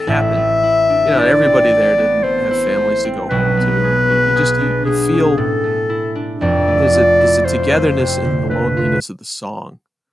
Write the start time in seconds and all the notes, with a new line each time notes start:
Already playing: E3 C4 E4 A4
0.07 A1 A2 E5
0.36 A3
0.63 E4
0.90 D4
1.17 E4 D5
1.43 C4
1.70 A3
1.98 B3
2.23 A3 C5
2.51 E4
2.78 A3
3.05 C4
3.30 B1 B2 B4
3.57 B3
3.84 G#4
4.10 F#4
4.36 G#4
4.61 D4
4.85 B3 G#4
5.13 C#4
5.38 A2 A4
5.64 A3
5.89 E4
6.15 D4
6.41 F1 F2 D5
6.68 A3
6.94 F4
7.20 E4
7.45 F4 C5
7.72 A3
7.99 C3
8.25 D3
8.50 A3 B4
8.77 F4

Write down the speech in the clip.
happened you know, and everybody there didn't have families to go home to, and you, you just you, you feel there's a there's a togetherness in the loneliness of the song,